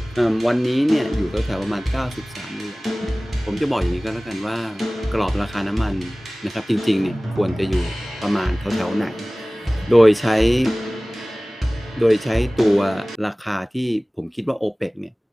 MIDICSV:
0, 0, Header, 1, 2, 480
1, 0, Start_track
1, 0, Tempo, 488202
1, 1826, Time_signature, 4, 2, 24, 8
1, 12933, End_track
2, 0, Start_track
2, 0, Title_t, "Drums"
2, 152, Note_on_c, 9, 51, 49
2, 250, Note_off_c, 9, 51, 0
2, 393, Note_on_c, 9, 51, 61
2, 491, Note_off_c, 9, 51, 0
2, 632, Note_on_c, 9, 51, 50
2, 730, Note_off_c, 9, 51, 0
2, 870, Note_on_c, 9, 51, 69
2, 882, Note_on_c, 9, 38, 94
2, 968, Note_off_c, 9, 51, 0
2, 980, Note_off_c, 9, 38, 0
2, 1109, Note_on_c, 9, 36, 65
2, 1116, Note_on_c, 9, 51, 47
2, 1207, Note_off_c, 9, 36, 0
2, 1214, Note_off_c, 9, 51, 0
2, 1345, Note_on_c, 9, 36, 73
2, 1345, Note_on_c, 9, 51, 75
2, 1443, Note_off_c, 9, 51, 0
2, 1444, Note_off_c, 9, 36, 0
2, 1592, Note_on_c, 9, 51, 53
2, 1691, Note_off_c, 9, 51, 0
2, 1827, Note_on_c, 9, 36, 100
2, 1832, Note_on_c, 9, 51, 78
2, 1925, Note_off_c, 9, 36, 0
2, 1931, Note_off_c, 9, 51, 0
2, 2076, Note_on_c, 9, 51, 59
2, 2174, Note_off_c, 9, 51, 0
2, 2312, Note_on_c, 9, 51, 83
2, 2410, Note_off_c, 9, 51, 0
2, 2554, Note_on_c, 9, 51, 58
2, 2652, Note_off_c, 9, 51, 0
2, 2794, Note_on_c, 9, 51, 87
2, 2805, Note_on_c, 9, 38, 97
2, 2892, Note_off_c, 9, 51, 0
2, 2904, Note_off_c, 9, 38, 0
2, 3028, Note_on_c, 9, 36, 67
2, 3031, Note_on_c, 9, 51, 48
2, 3126, Note_off_c, 9, 36, 0
2, 3130, Note_off_c, 9, 51, 0
2, 3268, Note_on_c, 9, 36, 71
2, 3271, Note_on_c, 9, 51, 76
2, 3367, Note_off_c, 9, 36, 0
2, 3369, Note_off_c, 9, 51, 0
2, 3510, Note_on_c, 9, 51, 55
2, 3608, Note_off_c, 9, 51, 0
2, 3749, Note_on_c, 9, 36, 96
2, 3751, Note_on_c, 9, 51, 67
2, 3847, Note_off_c, 9, 36, 0
2, 3849, Note_off_c, 9, 51, 0
2, 3997, Note_on_c, 9, 51, 51
2, 4095, Note_off_c, 9, 51, 0
2, 4237, Note_on_c, 9, 51, 61
2, 4335, Note_off_c, 9, 51, 0
2, 4478, Note_on_c, 9, 51, 47
2, 4576, Note_off_c, 9, 51, 0
2, 4711, Note_on_c, 9, 51, 77
2, 4723, Note_on_c, 9, 38, 97
2, 4809, Note_off_c, 9, 51, 0
2, 4821, Note_off_c, 9, 38, 0
2, 4946, Note_on_c, 9, 51, 45
2, 4951, Note_on_c, 9, 36, 65
2, 5044, Note_off_c, 9, 51, 0
2, 5049, Note_off_c, 9, 36, 0
2, 5192, Note_on_c, 9, 36, 75
2, 5193, Note_on_c, 9, 51, 70
2, 5290, Note_off_c, 9, 36, 0
2, 5291, Note_off_c, 9, 51, 0
2, 5435, Note_on_c, 9, 51, 52
2, 5533, Note_off_c, 9, 51, 0
2, 5670, Note_on_c, 9, 51, 64
2, 5672, Note_on_c, 9, 36, 97
2, 5769, Note_off_c, 9, 51, 0
2, 5771, Note_off_c, 9, 36, 0
2, 5910, Note_on_c, 9, 51, 59
2, 6008, Note_off_c, 9, 51, 0
2, 6149, Note_on_c, 9, 51, 75
2, 6247, Note_off_c, 9, 51, 0
2, 6390, Note_on_c, 9, 51, 61
2, 6489, Note_off_c, 9, 51, 0
2, 6647, Note_on_c, 9, 38, 54
2, 6745, Note_off_c, 9, 38, 0
2, 6874, Note_on_c, 9, 48, 55
2, 6972, Note_off_c, 9, 48, 0
2, 7115, Note_on_c, 9, 47, 70
2, 7214, Note_off_c, 9, 47, 0
2, 7233, Note_on_c, 9, 45, 65
2, 7331, Note_off_c, 9, 45, 0
2, 7358, Note_on_c, 9, 43, 81
2, 7456, Note_off_c, 9, 43, 0
2, 7483, Note_on_c, 9, 43, 60
2, 7581, Note_off_c, 9, 43, 0
2, 7596, Note_on_c, 9, 36, 112
2, 7596, Note_on_c, 9, 49, 108
2, 7596, Note_on_c, 9, 57, 63
2, 7694, Note_off_c, 9, 49, 0
2, 7694, Note_off_c, 9, 57, 0
2, 7695, Note_off_c, 9, 36, 0
2, 8076, Note_on_c, 9, 57, 67
2, 8174, Note_off_c, 9, 57, 0
2, 8314, Note_on_c, 9, 36, 90
2, 8413, Note_off_c, 9, 36, 0
2, 8555, Note_on_c, 9, 57, 69
2, 8567, Note_on_c, 9, 38, 116
2, 8654, Note_off_c, 9, 57, 0
2, 8666, Note_off_c, 9, 38, 0
2, 9033, Note_on_c, 9, 57, 71
2, 9131, Note_off_c, 9, 57, 0
2, 9509, Note_on_c, 9, 36, 105
2, 9511, Note_on_c, 9, 57, 57
2, 9607, Note_off_c, 9, 36, 0
2, 9609, Note_off_c, 9, 57, 0
2, 9985, Note_on_c, 9, 57, 61
2, 10083, Note_off_c, 9, 57, 0
2, 10123, Note_on_c, 9, 38, 38
2, 10221, Note_off_c, 9, 38, 0
2, 10227, Note_on_c, 9, 36, 89
2, 10326, Note_off_c, 9, 36, 0
2, 10466, Note_on_c, 9, 57, 80
2, 10478, Note_on_c, 9, 38, 113
2, 10565, Note_off_c, 9, 57, 0
2, 10576, Note_off_c, 9, 38, 0
2, 10947, Note_on_c, 9, 57, 63
2, 11046, Note_off_c, 9, 57, 0
2, 11422, Note_on_c, 9, 36, 109
2, 11422, Note_on_c, 9, 57, 62
2, 11520, Note_off_c, 9, 36, 0
2, 11520, Note_off_c, 9, 57, 0
2, 11899, Note_on_c, 9, 57, 61
2, 11997, Note_off_c, 9, 57, 0
2, 12140, Note_on_c, 9, 36, 100
2, 12239, Note_off_c, 9, 36, 0
2, 12372, Note_on_c, 9, 57, 67
2, 12384, Note_on_c, 9, 38, 116
2, 12470, Note_off_c, 9, 57, 0
2, 12482, Note_off_c, 9, 38, 0
2, 12862, Note_on_c, 9, 57, 73
2, 12933, Note_off_c, 9, 57, 0
2, 12933, End_track
0, 0, End_of_file